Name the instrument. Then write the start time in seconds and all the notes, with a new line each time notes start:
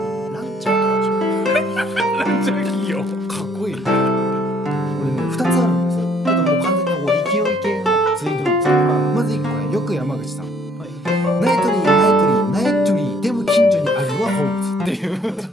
hollow-body jazz guitar
Already playing: C3 G3 E4 G4 A4
0.66 G3 A4
1.21 E4
1.46 C5
2.00 A#4
2.25 G3 D4 F4
3.85 C3 G3 E4 G4 A4
4.65 D3
5.18 E3
5.44 F3 C4 F4 G4
6.25 C4 E5
6.46 D5
6.64 C#5
6.87 C5
7.08 D5
7.26 C#5
7.45 C5
7.64 A#4
7.86 A4
8.06 A#4
8.26 G4
8.46 F4
8.65 D3 A#3 C4 F#4
9.44 A#3
11.05 F3 C5
11.27 D5
11.47 A#4
11.58 F#3
11.68 G#4
11.84 G3 D4 F4 A4
12.65 D4
13.48 D5
13.86 C5
14.09 A4
14.26 G3 A#4
14.80 F3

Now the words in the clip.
ランチャーとかでしょ。ベンチャー企業。かっこいいね。俺ね2つあるんです。ちょっともう完全にこう勢い系のツイートなんですけど、はいはい。まず1個ねよく山口さん。はい。ナイトリーナイトリーナイトリーでも近所にあるのはホームズ。っていう。